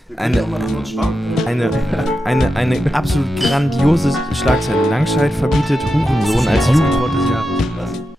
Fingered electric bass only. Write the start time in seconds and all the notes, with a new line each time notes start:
0.33 A1
0.66 C#2
1.02 A2
1.71 G1
2.40 F#1
2.75 A#1
3.09 F#2
3.78 F#2
4.48 A1
4.99 A1
5.51 A1
5.86 A1
6.37 C#2
6.55 F#1
7.06 F#1
7.59 A#1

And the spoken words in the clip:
Können auch mal das Wort Schwamm. äh, Eine, eine, eine absolut grandiose Schlagzeile. Langscheid verbietet Hurensohn als? Jugendwort des Jahres. Was?